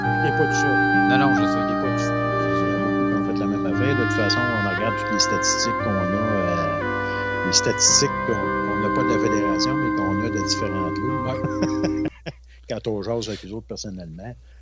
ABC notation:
X:1
M:4/4
L:1/8
Q:1/4=58
K:Cm
V:1 name="Oboe"
g3 e d3 z | F2 c2 d2 =B2 | c6- c z |]
V:2 name="Harp"
[B,,G,DG] [DG] [G,DG] [DG] B,, [DG] [G,DG] [DG] | A,, [FA] [CFA] [FA] G,, [FA] [=B,FA] [FA] | C,, [EG] [CEG] [EG] G,, [EG] [CEG] [EG] |]